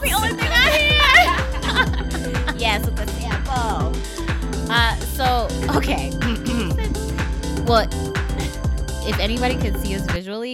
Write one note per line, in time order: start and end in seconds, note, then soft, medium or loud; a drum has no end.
0.00 0.14 C2 medium
0.00 4.73 A3 medium
0.00 4.73 D4 medium
0.00 10.16 D4 medium
0.00 0.17 E4 medium
0.00 4.73 E4 medium
0.00 10.16 G4 medium
0.00 10.16 E5 medium
0.00 4.73 B5 medium
0.00 4.76 G6 medium
0.17 0.29 E2 loud
0.17 0.32 E3 medium
0.17 0.32 B3 medium
0.17 0.32 C4 medium
0.17 0.32 A4 medium
0.17 closed hi-hat medium
0.17 open hi-hat loud
0.31 0.55 E4 loud
0.31 closed hi-hat medium
0.41 kick loud
0.41 snare loud
0.41 clap loud
0.41 closed hi-hat medium
0.55 0.75 C2 loud
0.55 0.67 E3 medium
0.55 0.67 B3 medium
0.55 0.67 C4 medium
0.55 0.67 A4 medium
0.55 closed hi-hat medium
0.66 cross-stick medium
0.66 snare medium
0.66 closed hi-hat medium
0.66 open hi-hat medium
0.79 0.88 C2 medium
0.79 closed hi-hat medium
0.79 closed hi-hat soft
0.90 1.11 C2 loud
0.90 1.23 B4 medium
0.90 kick loud
0.90 closed hi-hat medium
1.03 closed hi-hat medium
1.14 1.60 C2 medium
1.14 cross-stick medium
1.14 closed hi-hat medium
1.14 open hi-hat loud
1.28 closed hi-hat medium
1.38 1.71 C5 loud
1.38 kick loud
1.38 snare loud
1.38 clap loud
1.38 closed hi-hat medium
1.52 closed hi-hat soft
1.62 2.21 C2 loud
1.62 1.84 E3 loud
1.62 1.84 B3 medium
1.62 1.84 C4 medium
1.62 1.84 A4 loud
1.62 closed hi-hat medium
1.62 open hi-hat medium
1.76 cross-stick medium
1.76 closed hi-hat medium
1.87 3.53 E3 medium
1.87 3.54 B3 medium
1.87 3.54 C4 medium
1.87 3.54 B4 loud
1.87 kick loud
1.87 closed hi-hat medium
2.00 cross-stick medium
2.11 closed hi-hat medium
2.11 open hi-hat loud
2.24 2.44 G1 medium
2.24 2.40 B4 medium
2.24 closed hi-hat medium
2.35 kick loud
2.35 snare loud
2.35 clap loud
2.35 closed hi-hat medium
2.49 2.58 G1 medium
2.49 closed hi-hat medium
2.49 closed hi-hat soft
2.59 2.93 C2 medium
2.59 closed hi-hat medium
2.59 open hi-hat medium
2.73 closed hi-hat medium
2.73 closed hi-hat soft
2.83 kick loud
2.83 closed hi-hat medium
2.97 3.06 C2 loud
2.97 snare soft
2.97 clap soft
2.97 closed hi-hat medium
3.08 3.53 C2 medium
3.08 cross-stick medium
3.08 snare loud
3.08 closed hi-hat medium
3.08 open hi-hat loud
3.21 closed hi-hat medium
3.21 closed hi-hat soft
3.32 kick loud
3.32 clap loud
3.32 closed hi-hat medium
3.45 snare loud
3.45 closed hi-hat soft
3.45 closed hi-hat medium
3.56 3.77 C2 loud
3.56 3.78 E3 medium
3.56 3.78 B3 medium
3.56 3.78 C4 medium
3.56 3.78 A4 medium
3.56 kick medium
3.56 snare loud
3.56 closed hi-hat medium
3.56 open hi-hat medium
3.70 cross-stick medium
3.70 closed hi-hat medium
3.80 3.95 E3 medium
3.80 3.95 B3 medium
3.80 3.95 C4 medium
3.80 4.04 G4 medium
3.80 3.95 A4 loud
3.80 kick loud
3.80 snare medium
3.80 closed hi-hat medium
3.94 snare loud
3.94 closed hi-hat soft
3.94 closed hi-hat medium
4.04 open hi-hat loud
4.18 4.27 G1 medium
4.18 4.42 E4 loud
4.18 snare medium
4.18 closed hi-hat medium
4.29 kick loud
4.29 clap loud
4.29 closed hi-hat medium
4.42 4.76 E3 loud
4.42 4.76 B3 medium
4.42 4.76 C4 medium
4.42 4.76 A4 loud
4.42 closed hi-hat medium
4.53 4.64 C2 loud
4.53 cross-stick medium
4.53 snare medium
4.53 closed hi-hat medium
4.53 open hi-hat medium
4.66 closed hi-hat medium
4.66 closed hi-hat soft
4.77 4.98 C2 loud
4.77 10.16 D4 medium
4.77 10.16 E4 medium
4.77 10.16 C5 medium
4.77 10.16 G6 medium
4.77 kick loud
4.77 closed hi-hat medium
4.77 crash medium
4.90 closed hi-hat medium
4.90 high conga medium
4.90 low conga medium
5.01 5.47 C2 medium
5.01 cross-stick medium
5.01 closed hi-hat medium
5.01 open hi-hat loud
5.01 muted conga soft
5.15 closed hi-hat medium
5.25 kick loud
5.25 snare loud
5.25 clap loud
5.25 closed hi-hat medium
5.25 muted conga medium
5.25 high conga medium
5.39 closed hi-hat soft
5.49 6.08 C2 loud
5.49 5.71 E3 medium
5.49 5.71 C4 medium
5.49 5.71 D4 medium
5.49 5.71 B4 loud
5.49 closed hi-hat medium
5.49 open hi-hat loud
5.63 cross-stick medium
5.63 closed hi-hat medium
5.63 muted conga medium
5.63 high conga loud
5.63 low conga medium
5.74 7.41 E3 medium
5.74 7.41 C4 medium
5.74 7.41 D4 medium
5.74 7.41 C5 medium
5.74 kick loud
5.74 closed hi-hat medium
5.87 cross-stick medium
5.87 muted conga medium
5.98 closed hi-hat medium
5.98 open hi-hat loud
6.12 6.31 G1 medium
6.12 closed hi-hat medium
6.12 high conga medium
6.21 kick loud
6.21 snare loud
6.21 clap loud
6.21 closed hi-hat medium
6.21 muted conga medium
6.36 6.45 G1 medium
6.36 closed hi-hat soft
6.36 closed hi-hat medium
6.46 6.80 C2 medium
6.46 6.60 C5 medium
6.46 closed hi-hat medium
6.46 open hi-hat medium
6.46 muted conga medium
6.46 high conga medium
6.60 closed hi-hat soft
6.60 closed hi-hat medium
6.70 kick loud
6.70 closed hi-hat medium
6.84 6.93 C2 loud
6.84 snare soft
6.84 closed hi-hat medium
6.84 muted conga soft
6.84 high conga medium
6.84 low conga medium
6.95 7.40 C2 medium
6.95 7.43 A4 loud
6.95 cross-stick medium
6.95 open hi-hat medium
6.95 open hi-hat loud
7.08 closed hi-hat medium
7.08 muted conga medium
7.19 kick loud
7.19 snare loud
7.19 clap loud
7.19 closed hi-hat medium
7.19 high conga medium
7.33 snare soft
7.33 closed hi-hat soft
7.43 7.64 C2 loud
7.43 7.65 E3 medium
7.43 7.65 C4 medium
7.43 7.65 D4 medium
7.43 7.65 B4 medium
7.43 closed hi-hat medium
7.43 open hi-hat loud
7.43 muted conga medium
7.57 cross-stick medium
7.57 closed hi-hat soft
7.57 closed hi-hat medium
7.57 high conga loud
7.57 low conga medium
7.67 7.88 G1 medium
7.67 7.82 E3 medium
7.67 7.82 C4 medium
7.67 7.82 D4 medium
7.67 7.82 B4 loud
7.67 kick loud
7.67 closed hi-hat medium
7.67 muted conga medium
7.91 8.03 E2 loud
7.91 8.06 E3 medium
7.91 8.06 C4 medium
7.91 8.06 D4 medium
7.91 8.40 G4 loud
7.91 8.06 B4 medium
7.91 closed hi-hat medium
7.91 open hi-hat loud
8.05 closed hi-hat medium
8.05 muted conga medium
8.05 high conga medium
8.16 kick loud
8.16 snare loud
8.16 clap loud
8.16 closed hi-hat medium
8.29 8.49 C2 loud
8.29 8.41 E3 medium
8.29 8.41 C4 medium
8.29 8.41 D4 medium
8.29 8.41 B4 loud
8.29 closed hi-hat medium
8.29 muted conga medium
8.40 cross-stick medium
8.40 snare medium
8.40 closed hi-hat medium
8.40 open hi-hat medium
8.40 high conga loud
8.54 8.62 G1 medium
8.54 closed hi-hat medium
8.54 closed hi-hat soft
8.64 8.85 C2 loud
8.64 kick loud
8.64 closed hi-hat medium
8.64 muted conga soft
8.78 closed hi-hat medium
8.78 high conga loud
8.78 low conga medium
8.88 9.34 C2 medium
8.88 cross-stick medium
8.88 closed hi-hat medium
8.88 open hi-hat loud
8.88 muted conga medium
9.02 closed hi-hat medium
9.13 kick loud
9.13 snare loud
9.13 clap loud
9.13 closed hi-hat medium
9.13 high conga medium
9.26 closed hi-hat soft
9.26 muted conga soft
9.37 9.95 C2 loud
9.37 9.58 E3 medium
9.37 9.58 C4 medium
9.37 9.58 D4 medium
9.37 9.58 B4 loud
9.37 closed hi-hat medium
9.37 open hi-hat loud
9.50 cross-stick medium
9.50 closed hi-hat medium
9.50 muted conga medium
9.50 high conga medium
9.50 low conga medium
9.61 10.16 E3 medium
9.61 10.16 C4 medium
9.61 10.16 D4 medium
9.61 10.16 C5 medium
9.61 kick loud
9.61 closed hi-hat medium
9.75 cross-stick medium
9.85 closed hi-hat medium
9.85 open hi-hat loud
9.85 muted conga medium
9.99 10.16 G1 medium
9.99 closed hi-hat medium
9.99 high conga medium
10.09 kick loud
10.09 snare loud
10.09 clap loud
10.09 closed hi-hat medium
10.09 muted conga medium